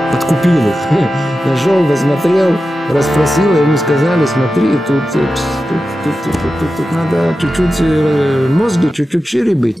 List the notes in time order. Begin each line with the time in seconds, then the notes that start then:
Already playing: E3 C4 E4 G4
0.28 F3
0.81 G3
1.35 E3
1.87 F3
2.40 E3
2.94 D2 D3 A3 F4 A4
3.50 A#2
3.68 A#4
3.78 A4
3.87 G4
3.96 A4
4.05 A2 D5
4.59 A#2
5.12 C2 C3 A#3 E4 C5
5.67 G2
6.22 E2 E5
6.80 G2
7.38 F1 F2 A3 F4 F5
7.97 G2
8.56 A2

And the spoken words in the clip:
Подкупил их. Нашел, посмотрел, расспросил. Ему сказали, смотри, тут, э, тут, тут, тут, тут, тут, тут надо чуть-чуть э, мозги, чуть-чуть шире быть.